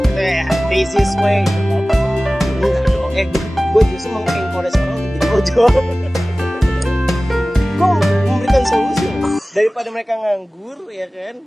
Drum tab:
HH |x-xxx-xx|x-xxx-xx|x-xxx-xx|x-xxx-xx|
SD |--o---o-|--o---o-|--o---o-|--o---o-|
BD |o---o---|o---o---|o---o---|o---o---|

HH |x-xxx-xx|
SD |--o---o-|
BD |o---o---|